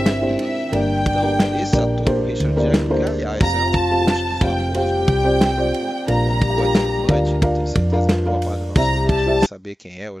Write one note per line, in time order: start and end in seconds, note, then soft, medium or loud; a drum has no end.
0.00 0.35 G1 medium
0.00 0.35 C3 medium
0.00 0.74 C3 medium
0.00 0.21 C4 medium
0.00 0.35 C4 loud
0.00 0.22 D4 medium
0.00 0.22 E4 medium
0.00 0.22 G4 medium
0.00 0.72 A#4 medium
0.00 0.23 C5 medium
0.00 0.37 E5 medium
0.06 snare loud
0.06 ride medium
0.21 0.65 C4 medium
0.21 0.65 D4 medium
0.21 0.66 E4 medium
0.21 0.66 G4 medium
0.21 0.66 C5 medium
0.39 0.71 E5 medium
0.39 ride medium
0.71 1.69 G1 loud
0.71 1.69 G2 medium
0.71 2.04 D3 medium
0.71 1.15 A#3 medium
0.71 1.16 D4 medium
0.71 2.04 D4 medium
0.71 1.16 G4 medium
0.71 1.16 A#4 medium
0.71 1.16 D5 medium
0.71 2.08 G5 loud
0.71 ride medium
1.06 kick medium
1.06 ride medium
1.22 1.66 A#3 medium
1.22 1.66 D4 medium
1.22 1.66 G4 medium
1.22 1.66 A#4 medium
1.22 1.66 D5 medium
1.39 snare loud
1.39 ride medium
1.72 2.36 A#1 medium
1.72 2.01 A#3 medium
1.72 2.02 D4 medium
1.72 2.02 G4 medium
1.72 2.02 A#4 medium
1.72 2.02 D5 loud
1.72 kick medium
1.72 ride medium
2.06 2.49 A#3 medium
2.06 2.49 D4 medium
2.06 2.50 G4 medium
2.06 2.50 A#4 medium
2.06 2.50 C5 loud
2.06 kick loud
2.06 ride medium
2.40 3.36 D2 medium
2.40 3.06 E3 medium
2.40 3.06 E4 medium
2.40 ride medium
2.56 2.85 A#3 medium
2.56 2.85 D4 medium
2.56 2.85 G4 medium
2.56 2.86 A#4 medium
2.56 2.86 D5 loud
2.74 snare loud
2.74 ride medium
2.90 3.33 A#3 medium
2.90 3.33 D4 medium
2.90 3.33 G4 medium
2.90 3.34 A#4 medium
2.90 3.34 C5 loud
3.07 ride medium
3.40 4.37 F1 loud
3.40 4.39 F3 medium
3.40 3.84 C4 medium
3.40 4.39 F4 medium
3.40 3.84 F4 medium
3.40 3.84 G4 medium
3.40 3.84 C5 medium
3.40 3.84 F5 medium
3.40 3.72 A#5 loud
3.40 kick loud
3.40 ride medium
3.74 4.41 A5 loud
3.74 kick medium
3.74 ride medium
3.91 4.34 C4 medium
3.91 4.34 F4 medium
3.91 4.34 G4 medium
3.91 4.34 C5 medium
3.91 4.35 F5 medium
4.07 snare loud
4.07 ride medium
4.41 5.04 F1 loud
4.41 4.70 C4 medium
4.41 4.70 F4 medium
4.41 4.70 G4 medium
4.41 4.70 C5 medium
4.41 4.70 F5 medium
4.41 4.75 G5 loud
4.41 kick medium
4.41 ride medium
4.58 snare soft
4.74 5.73 G3 medium
4.74 5.17 C4 medium
4.74 5.18 F4 medium
4.74 5.73 G4 loud
4.74 5.18 G4 medium
4.74 5.18 C5 medium
4.74 5.18 F5 medium
4.74 6.05 G5 loud
4.74 ride medium
5.08 5.71 C2 medium
5.08 kick medium
5.08 ride medium
5.24 5.53 C4 medium
5.24 5.53 F4 medium
5.24 5.53 G4 medium
5.24 5.54 C5 medium
5.24 5.54 D5 medium
5.41 snare loud
5.41 ride medium
5.57 6.01 C4 medium
5.57 6.01 F4 medium
5.57 6.01 G4 medium
5.57 6.01 C5 medium
5.57 6.01 D5 loud
5.74 ride medium
6.07 7.05 A#1 loud
6.07 7.05 A#2 medium
6.07 7.72 G3 medium
6.07 6.51 D4 medium
6.07 6.51 F4 medium
6.07 7.72 G4 loud
6.07 6.51 A#4 medium
6.07 6.51 D5 medium
6.07 6.52 F5 medium
6.07 7.39 A#5 loud
6.07 ride medium
6.42 kick medium
6.42 ride medium
6.57 7.01 D4 medium
6.57 7.01 F4 medium
6.57 7.01 A#4 medium
6.57 7.01 D5 medium
6.57 7.02 F5 medium
6.75 snare loud
6.75 ride medium
7.08 7.72 D2 medium
7.08 7.37 D4 medium
7.08 7.37 F4 medium
7.08 7.37 A#4 medium
7.08 7.38 D5 medium
7.08 7.38 F5 loud
7.08 kick medium
7.08 ride medium
7.25 snare soft
7.42 7.85 D4 medium
7.42 7.85 F4 medium
7.42 7.86 A#4 medium
7.42 7.86 D5 medium
7.42 7.86 F5 loud
7.42 kick medium
7.42 ride medium
7.75 8.72 F2 medium
7.75 kick medium
7.75 ride medium
7.92 8.21 D4 medium
7.92 8.21 F4 medium
7.92 8.21 A#4 medium
7.92 8.21 D5 medium
7.92 8.22 F5 loud
8.09 8.42 F3 medium
8.09 8.42 F4 medium
8.09 snare loud
8.09 ride medium
8.25 8.69 D4 medium
8.25 8.69 F4 medium
8.25 8.69 A#4 medium
8.25 8.69 D5 medium
8.25 8.69 F5 medium
8.42 open hi-hat medium
8.42 ride medium
8.75 9.46 C2 loud
8.75 9.46 C3 medium
8.75 9.46 G3 medium
8.75 9.19 E4 medium
8.75 9.46 G4 loud
8.75 9.19 G4 medium
8.75 9.19 C5 medium
8.75 9.20 D5 medium
8.75 9.20 E5 medium
8.75 9.08 A#5 loud
8.75 kick loud
8.75 hi-hat pedal medium
8.75 ride medium
9.09 9.46 A5 loud
9.09 kick medium
9.09 ride medium
9.26 9.46 E4 medium
9.26 9.46 G4 medium
9.26 9.46 C5 medium
9.26 9.46 D5 medium
9.26 9.46 E5 medium
9.42 snare loud
9.42 ride medium